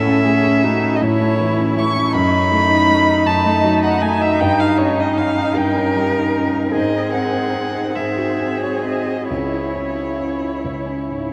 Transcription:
Already playing: A2 C#4 A4 E5
0.07 C#4
0.25 A3 C#4 G#4
0.44 C#4
0.64 A3 D#4 F#4
0.83 C#4
0.96 D#5
1.02 A2 E4 C#5
1.20 A3
1.40 E3
1.58 C#4
1.77 A3 C#6
1.96 C#4
2.14 F#2 D#4 B5
2.33 D#4
2.52 A3
2.70 D#4
2.89 A3
3.07 D#4
3.25 F#2 A5
3.46 A3
3.64 F#3
3.84 D#4 F#5
4.02 A3 G#5
4.21 D#4 E5
4.39 G2 D#4 G5
4.60 D#4 F5
4.78 C#4 C#5
4.98 D#4 D#5
5.17 C#4 F5
5.37 D#4
5.55 G2 A#4 G5
5.76 C#4
5.96 G3
6.16 D#4
6.36 C#4
6.55 D#4
6.73 G#2 C4 G#4 D#5
6.95 D#4
7.13 C4 F#5
7.34 D#4
7.54 C4
7.75 D#4
7.95 G#2 G#4 E5
8.18 F#4
8.39 C4
8.62 F#4 C#5
8.84 C4 D#5
9.06 F#4
9.29 C#2 E4 C#5
9.54 E4
9.76 C#4
9.98 E4
10.20 C#4
10.41 E4
10.64 C#2
10.86 C#4
11.09 G#2

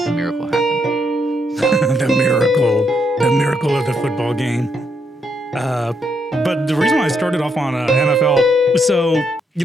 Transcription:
0.06 A#2 D4
0.53 A#4
0.84 F3 D4
1.62 F3 C5
2.09 C5
2.41 F3 B4
2.88 G#4
3.17 A#2 A#4
3.68 G#4
3.96 F3 D4
4.74 F3
5.23 G#4
5.53 F3
6.02 A#4
6.32 F2 D#4
6.81 A4
7.10 F3 D#4
7.88 C3 C5
8.37 B4
8.67 F3
9.15 A4

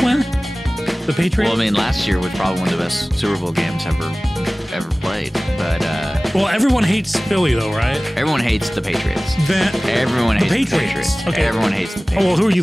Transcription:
Already playing: A#1
0.00 C#4
0.10 closed hi-hat, high conga, low conga, shaker
0.21 closed hi-hat
0.32 kick, shaker
0.43 C#4, closed hi-hat, shaker
0.55 A#3, closed hi-hat, shaker
0.65 A#1 A#4, kick, closed hi-hat, high conga
0.77 D#4 A#4, closed hi-hat, shaker
0.88 A#4, snare, clap, closed hi-hat, shaker
1.00 snare, shaker
1.10 G#3, closed hi-hat
1.21 closed hi-hat, high conga, low conga, shaker
1.32 A#1, kick, closed hi-hat, shaker
1.45 A#3 A#4, snare, shaker
1.55 A#1, closed hi-hat
1.67 closed hi-hat, shaker
1.77 C#4, snare, clap, closed hi-hat, shaker
1.89 kick, high conga, shaker
1.99 snare, closed hi-hat
2.12 kick, shaker
2.22 C#4, closed hi-hat, shaker
2.34 A#3, snare, low conga, shaker
2.44 C2 A#4, closed hi-hat, high conga, low conga
2.56 D#4, closed hi-hat, shaker
2.67 G#4, snare, clap, closed hi-hat, shaker
2.79 snare, shaker
2.89 G#3, closed hi-hat
3.01 F1, high conga, shaker
3.11 G#1, kick, closed hi-hat, shaker
3.24 G#3, snare, shaker
3.35 closed hi-hat
3.46 shaker
3.57 C4, snare, clap, closed hi-hat, shaker
3.68 closed hi-hat, high conga, low conga, shaker
3.79 closed hi-hat
3.91 kick, shaker
4.01 C4, closed hi-hat, shaker
4.13 G#3, closed hi-hat, shaker
4.24 G#1 G#4, kick, closed hi-hat, high conga
4.36 C4 A#4, closed hi-hat, shaker
4.46 A#4, snare, clap, closed hi-hat, shaker
4.58 snare, shaker
4.68 F#3, closed hi-hat
4.80 closed hi-hat, high conga, low conga, shaker
4.91 G#1, kick, closed hi-hat, shaker
5.03 G#3, snare, shaker
5.13 G#1, closed hi-hat
5.25 closed hi-hat, shaker
5.35 C4, snare, clap, closed hi-hat, shaker
5.47 C5, kick, high conga, shaker
5.58 C5, snare, closed hi-hat
5.70 kick, shaker
5.80 C4, snare, closed hi-hat, shaker
5.92 G#3, closed hi-hat, low conga, shaker
6.02 F#1 G#4, closed hi-hat, high conga, low conga
6.15 C4 D#5, kick, shaker
6.24 snare, clap, closed hi-hat, shaker
6.37 snare, shaker
6.47 F#3, closed hi-hat
6.59 high conga, shaker
6.69 G#1, kick, closed hi-hat, shaker
6.81 G#3, snare, shaker
6.92 closed hi-hat
7.05 shaker
7.13 C4, snare, clap, closed hi-hat, shaker
7.26 closed hi-hat, high conga, low conga, shaker
7.37 closed hi-hat
7.49 kick, shaker
7.60 C4, closed hi-hat, shaker
7.72 G#3, closed hi-hat, shaker
7.82 G#1 G#4, kick, closed hi-hat, high conga
7.94 C4 A#4, snare, shaker
8.04 A#4, clap, closed hi-hat, shaker
8.17 shaker
8.27 F#3, closed hi-hat
8.38 closed hi-hat, high conga, low conga, shaker
8.49 G#1, kick, closed hi-hat, noise sweep, shaker
8.61 G#3 A#4, snare, shaker
8.72 G#1, closed hi-hat
8.84 closed hi-hat, shaker
8.94 C4, snare, clap, closed hi-hat, shaker
9.06 kick, high conga, low conga, shaker
9.16 snare, closed hi-hat
9.28 kick, shaker
9.39 C4, closed hi-hat, shaker
9.51 G#3, low conga, shaker
9.61 F#1 G#3, snare, closed hi-hat, high conga, low conga
9.73 C4, snare, closed hi-hat, shaker
9.83 G#4, snare, clap, closed hi-hat, shaker
9.95 snare, closed hi-hat, shaker
10.06 D#4, snare, closed hi-hat
10.18 G#3, closed hi-hat, high conga, shaker
10.28 A#1, kick, closed hi-hat, shaker
10.40 A#3, snare, shaker
10.52 closed hi-hat
10.62 shaker
10.73 C#4, snare, clap, closed hi-hat, shaker
10.85 closed hi-hat, high conga, low conga, shaker
10.96 closed hi-hat
11.08 kick, shaker
11.18 C#4, closed hi-hat, shaker
11.30 A#3, closed hi-hat, shaker
11.40 A#1 A#4, kick, closed hi-hat, high conga
11.52 D#4 A#4, closed hi-hat, shaker
11.62 A#4, snare, clap, closed hi-hat, shaker
11.75 snare, shaker
11.85 G#3, closed hi-hat
11.96 closed hi-hat, high conga, low conga, shaker
12.08 A#1, kick, closed hi-hat, shaker
12.19 A#3, snare, shaker
12.29 A#1, closed hi-hat
12.42 closed hi-hat, shaker
12.52 C#4, snare, clap, closed hi-hat, shaker

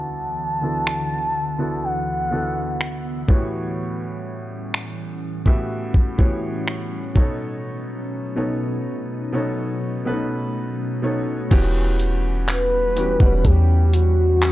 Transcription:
Already playing: D2 D3 E3 B3 E4 F#4 D5 F#5 A5
0.62 D3 B3 E4 F#4 A4
0.87 finger snap
1.58 D3 B3 E4 F#4 A4
1.84 F#5
2.31 D3 B3 E4 F#4 A4
2.81 finger snap
3.28 A2 E3 G3 B3 C#4 F#4 G4 C#5, kick
4.74 finger snap
5.46 A2 E3 B3 F#4 G4 E5, kick
5.94 kick
6.18 A2 E3 B3 F#4 G4 C#5, kick
6.68 finger snap
7.15 B2 F#3 A3 B3 D#4 A4 C#5, kick
8.36 B2 B3 D#4 A4 C#5
9.32 B2 B3 D#4 A4 C#5
10.05 B2 B3 C#4 A4 B4
10.13 D#4
11.02 B2 B3 D#4 A4 C#5
11.51 E1 E3 G3 B3 C#4 F#4 G4 F#5, kick, closed hi-hat, crash
12.00 closed hi-hat
12.48 B4, clap, closed hi-hat
12.96 E3 B3 C#4 F#4 G4, closed hi-hat
13.20 E1 E3 G3 B3 C#4 F#5, kick
13.45 E2 G4, kick, closed hi-hat
13.93 F#4, closed hi-hat
14.42 clap, closed hi-hat

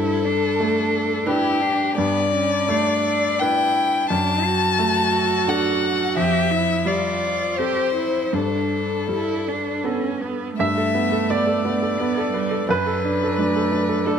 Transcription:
Already playing: G2 E4 A4
0.24 D4
0.60 A3
1.26 D4 E4 G4 B4
1.61 D4
1.97 G2 B3 D5
2.35 C#4
2.69 A3 D4
3.40 D4 E4 B4 G5
4.10 F#2 D4 A5
4.45 F#4
4.79 A3
5.47 D4 A4 F#5
6.16 F2 G4 E5
6.51 E4
6.85 G3 F4 D5
7.58 C4 G4 A4 C5
7.96 E4
8.33 G2 D4 A4
9.09 G3 E4
9.48 D4
9.84 B3 C#4 A4
10.22 B3
10.58 G2 A3 E5
10.77 A4
10.94 B3
11.12 A4
11.30 B3 D5
11.47 A4
11.65 B3
11.82 A4
11.99 B3
12.17 A4
12.33 G3 B4
12.50 A4
12.67 F#2 F#3 B4
12.86 A4
13.04 D4
13.23 A4
13.37 A3 D4
13.56 A4
13.72 D4
13.88 A4
14.06 A3 D4 A4

